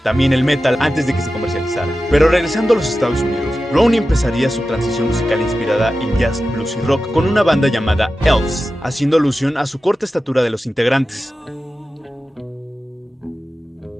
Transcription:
0.10 double bass section F2, cello section C4, french horn section F4 G#4, viola section F4, violin section G#4 F5, taiko
0.78 double bass section F2, viola section F4
1.12 double bass section F2, cello section F4, viola section F4
1.45 double bass section F2, viola section F4
1.79 double bass section F2, viola section F4
2.11 double bass section C#2, cello section D#4, viola section F4, taiko
2.78 double bass section C#2, viola section F4
3.10 double bass section C#2, cello section C#4, viola section F4
3.44 double bass section C#2, viola section F4
3.76 double bass section C#2, viola section F4
4.07 double bass section A#1, cello section A#3, french horn section F4 A#4, violin section A#4 C#5, taiko
4.11 viola section F4
4.76 double bass section A#1, viola section F4
5.09 double bass section A#1, cello section D#4, viola section F4
5.44 double bass section A#1, viola section F4
5.62 cello section C#4
5.78 double bass section A#1, cello section C4, viola section F4
6.12 double bass section F#1, cello section A#3, viola section F#4, french horn section F#4, taiko
6.48 taiko mid
6.82 double bass section F#1, viola section F#4, taiko mid
7.16 double bass section F#1, viola section F#4, taiko mid
7.51 double bass section F#1, viola section F#4, taiko high
7.88 double bass section F#1, viola section F#4, taiko low
8.23 double bass section F1, cello section F3, french horn section F4 G#4, viola section G#4, violin section C5 F5, taiko

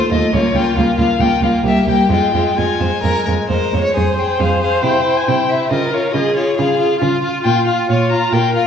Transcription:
Already playing: viola A3, violin F4 C5
0.11 cello D#2, viola A3, violin F4 D#5
0.33 cello C#2, viola A#3, violin F4 C#5
0.55 cello C#2, viola A#3, violin F4 G5
0.76 cello C#2, viola A#3, violin F4 F5
0.98 cello C#2, viola A#3, violin F4 F5
1.19 cello C#2, viola A#3, violin F4 G5
1.42 cello C#2, viola A#3, violin F4 F5
1.64 cello C2, viola A#3, violin G4 E5
1.87 cello C2, viola A#3, violin G4 G5
2.10 cello F2, viola G#3, violin F4 G5
2.34 cello F2, viola G#3, violin F4
2.57 cello F2, viola G#3, violin F4 G#5
2.80 cello F2, viola G#3, violin C5
3.03 cello F2, viola G#3, violin A#4
3.25 cello F2, viola G#3, violin A#4
3.48 cello F2, viola G#3, violin A#4 C5
3.73 cello F2, viola G#3, violin C#5
3.84 violin C#5
3.95 cello F2, violin G#4 C5, viola C5
4.18 violin G#4 G5
4.39 cello F2, violin G#4 F5
4.61 violin G#4 F5
4.83 cello C3, violin E4 G5
5.05 violin E4
5.17 violin G#5
5.26 cello C3, violin E4 G5
5.49 violin E4 E5
5.70 cello C#3, violin F4 D#5, viola A#4
5.93 violin F4 C#5
6.13 cello C#3, violin F4 D#5, viola G#4
6.36 violin F4 C#5
6.56 cello C#3, violin F4 F5, viola G#4
6.79 violin F4
7.01 cello C#3, violin F4, viola F4
7.23 violin F4
7.43 cello A#2, violin F4 G5
7.66 violin F4 F5
7.89 cello A#2, violin F4 C#5
8.10 violin F4 A#5
8.32 cello A#2, violin F4 G5, viola A#4
8.55 violin F4 F5

